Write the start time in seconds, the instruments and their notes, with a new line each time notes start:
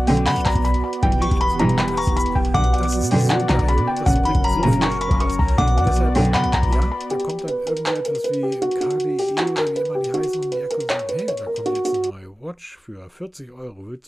Already playing: 808-style bass B1, analog synth pad B3 F#4 D5
0.07 string section B1 F#2 D3, felt piano G5, open hi-hat
0.17 closed hi-hat
0.27 808-style bass D3, felt piano F#5, synth bell B5, clap, closed hi-hat
0.36 808-style bass B1, closed hi-hat
0.45 808-style bass B1, felt piano A#5, kick, clap, closed hi-hat
0.55 808-style bass B1, kick, closed hi-hat
0.65 felt piano B5, closed hi-hat
0.74 closed hi-hat
0.84 felt piano B5
0.93 closed hi-hat
1.03 808-style bass E1, string section B1 G2 E3, analog synth pad E3 G4, felt piano G5, kick, closed hi-hat
1.12 closed hi-hat
1.22 808-style bass B1, synth bell C#6, closed hi-hat
1.31 808-style bass E1, kick, closed hi-hat
1.41 synth bell B5, felt piano B5, closed hi-hat
1.59 string section B1 G2 E3, felt piano A#5, closed hi-hat
1.69 closed hi-hat
1.79 felt piano B5, clap, closed hi-hat
1.88 closed hi-hat
1.97 felt piano A#5, synth bell C#6, closed hi-hat
2.07 808-style bass E1, kick, closed hi-hat
2.17 felt piano B5, closed hi-hat
2.26 closed hi-hat
2.35 808-style bass E1, felt piano G5, kick
2.45 closed hi-hat
2.54 string section B1 F#2 D3, 808-style bass B1, analog synth pad F#4 D5, felt piano F#5, synth bell D6, kick, closed hi-hat
2.64 closed hi-hat
2.73 felt piano F#5, closed hi-hat
2.83 closed hi-hat
2.92 closed hi-hat
3.02 808-style bass B2
3.11 string section B1 F#2 D3, felt piano G5, open hi-hat
3.21 closed hi-hat
3.30 felt piano F#5, clap, closed hi-hat
3.40 closed hi-hat
3.49 808-style bass B2, felt piano A#5, kick, clap, closed hi-hat
3.59 808-style bass B1, kick, closed hi-hat
3.69 felt piano B5, closed hi-hat
3.78 808-style bass B2, closed hi-hat
3.87 felt piano G5
3.97 closed hi-hat
4.06 808-style bass F#1, string section A#1 F#2 C#3, analog synth pad F#3 C#4 A#4, felt piano F#5, kick, closed hi-hat
4.16 closed hi-hat
4.25 synth bell B5, closed hi-hat
4.35 808-style bass F#1, kick, closed hi-hat
4.44 synth bell A#5, felt piano B5, closed hi-hat
4.63 string section A#1 F#2 C#3, felt piano A#5, closed hi-hat
4.73 closed hi-hat
4.82 felt piano C#6, clap, closed hi-hat
4.92 closed hi-hat
5.01 felt piano B5, synth bell C#6, closed hi-hat
5.11 808-style bass F#1, kick, closed hi-hat
5.20 felt piano C#6, closed hi-hat
5.30 closed hi-hat
5.39 808-style bass C#2, felt piano A#5, kick
5.49 closed hi-hat
5.58 string section B1 F#2 D3, 808-style bass B1, analog synth pad B3 F#4 D5, felt piano F#5, synth bell D6, kick, closed hi-hat
5.68 closed hi-hat
5.77 808-style bass F#2, felt piano F#5, closed hi-hat
5.87 808-style bass B1, kick, closed hi-hat
5.96 closed hi-hat
6.15 string section B1 F#2 D3, felt piano G5, open hi-hat
6.25 closed hi-hat
6.34 808-style bass D3, felt piano F#5, synth bell B5, clap, closed hi-hat
6.44 808-style bass B1, closed hi-hat
6.53 808-style bass B1, felt piano A#5, kick, clap, closed hi-hat
6.63 808-style bass B1, kick, closed hi-hat
6.72 felt piano B5, closed hi-hat
6.82 closed hi-hat
6.91 felt piano B5
7.00 closed hi-hat
7.10 felt piano G4, closed hi-hat
7.20 closed hi-hat
7.29 closed hi-hat
7.39 closed hi-hat
7.48 felt piano B4, closed hi-hat
7.67 felt piano A#4, closed hi-hat
7.77 closed hi-hat
7.86 felt piano B4, clap, closed hi-hat
7.95 closed hi-hat
8.05 felt piano A#4, closed hi-hat
8.15 closed hi-hat
8.24 felt piano B4, closed hi-hat
8.33 closed hi-hat
8.43 felt piano G4
8.52 closed hi-hat
8.62 felt piano F#4, closed hi-hat
8.71 closed hi-hat
8.81 felt piano F#4, closed hi-hat
8.91 closed hi-hat
9.00 closed hi-hat
9.19 felt piano G4, open hi-hat
9.28 closed hi-hat
9.38 felt piano F#4, clap, closed hi-hat
9.47 closed hi-hat
9.57 felt piano A#4, clap, closed hi-hat
9.67 closed hi-hat
9.76 felt piano B4, closed hi-hat
9.85 closed hi-hat
9.95 felt piano G4
10.04 closed hi-hat
10.14 felt piano F#4, closed hi-hat
10.23 closed hi-hat
10.33 closed hi-hat
10.42 closed hi-hat
10.52 felt piano B4, closed hi-hat
10.71 felt piano A#4, closed hi-hat
10.80 closed hi-hat
10.90 felt piano C#5, clap, closed hi-hat
10.99 closed hi-hat
11.09 felt piano B4, closed hi-hat
11.19 closed hi-hat
11.28 felt piano C#5, closed hi-hat
11.37 closed hi-hat
11.47 felt piano A#4
11.56 closed hi-hat
11.66 felt piano F#4, closed hi-hat
11.75 closed hi-hat
11.85 felt piano F#4, closed hi-hat
11.94 closed hi-hat
12.04 closed hi-hat